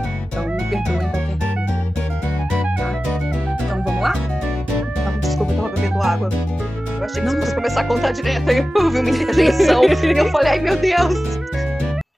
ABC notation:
X:1
M:4/4
L:1/8
Q:"Swing" 1/4=220
K:A
V:1 name="Clarinet"
f A c e f g (3f e d | c z a f =g ^A c ^e | f g b g f e ^d f | e =g (3e d g ^g f e ^d |
d F A d3 z2 | z d f =g ^g z3 | C8 | D2 =F2 =G2 F2 |
E8 | F4 ^D3 z | E6 z2 |]
V:2 name="Clarinet"
z8 | z8 | z8 | z8 |
z8 | z8 | G A2 B c3 =f- | =f3 z4 z |
G A A B c3 ^d- | ^d c f d4 z | G A2 B c2 d e |]
V:3 name="Steel-string acoustic guitar"
z8 | z8 | [D,F,A,DFB] z [D,F,A,DFB] z [D,F,A,DFB] z [D,F,A,DFB] z | [C,=G,B,EB] z [C,G,B,EB] z [F,CE^A] z [F,CEA] z |
[B,,F,A,DFB] z [B,,F,A,DFB] z [B,,F,A,DFB] z [B,,F,A,DFB] z | [E,B,DGB] z [E,B,DGB] z [E,B,DGB] z [E,B,DGB] z | [E,G,CEA] z [E,G,CEA] z [E,G,CEA] z [E,G,CEA] z | [D,=F,B,D=G] z [D,F,B,DG] z [D,F,B,DG] z [D,F,B,DG] z |
[F,CEA] z [F,CEA] z [F,CEA] z [F,CEA] z | [^D,F,C^DA] z [D,F,CDA] z [D,F,^B,DG] z [D,F,B,DG] z | [C,G,B,EG] z [C,G,B,EG] z [C,G,B,EG] z [C,G,B,EG] z |]
V:4 name="Steel-string acoustic guitar"
[C,E,A,CF] z [C,E,A,CF] z [C,E,A,CF] z [C,E,A,CF] [A,CF] | [^D,^A,C=G^A] z [D,A,CGA] z [D,A,CGA] z [D,A,CGA] [CGA] | [D,F,A,DFB] z [D,F,A,DFB] z [D,F,A,DFB] z [D,F,A,DFB] [A,DFB] | [C,E,B,C=G] z [C,E,B,CG] z [C,E,^A,CF] z [C,E,A,CF] [A,CF] |
[B,,F,A,DF] z [B,,F,A,DF] z [B,,F,A,DF] z [B,,F,A,DF] [A,DF] | [E,B,DG] z [E,B,DG] z [E,B,DG] z [E,B,DG] [B,DG] | [C,E,A,CG] z [C,E,A,CG] z [C,E,A,CG] [A,CG] [C,E,A,CG] z | [D,=F,B,D=G] z [D,F,B,DG] z [D,F,B,DG] [B,DG] [D,F,B,DG] z |
[C,E,A,CF] z [C,E,A,CF] z [C,E,A,CF] [A,CF] [C,E,A,CF] z | [^D,F,C^DA] z [D,F,CDA] z [D,F,^B,DG] [B,DG] [D,F,B,DG] z | [C,E,B,CG] z [C,E,B,CG] z [C,E,B,CG] [B,CG] [C,E,B,CG] z |]
V:5 name="Fingered electric bass" clef=bass
F,,,2 G,,,2 A,,,2 E,,2 | ^D,,2 =G,,2 ^E,,2 D,,2 | D,,2 F,,2 B,,,2 D,,2 | C,,2 B,,,2 ^A,,,2 C,,2 |
B,,,2 A,,,2 C,,2 D,,2 | E,, z F,,2 G,,2 E,,2 | A,,,4 E,,,4 | =G,,,4 D,,4 |
F,,,4 C,,4 | ^D,,4 G,,,4 | C,,4 C,,2 D,,2 |]